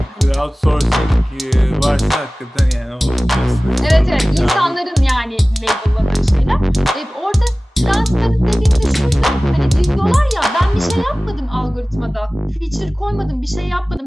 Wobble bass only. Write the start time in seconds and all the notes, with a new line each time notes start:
0.63 A#1
1.53 G#1
3.01 B1
3.90 G#1
5.98 F#1
6.28 F#1
7.76 A#1
8.66 C#2
9.25 C#2
9.84 C#2
10.01 F2
10.73 F2
11.03 G#1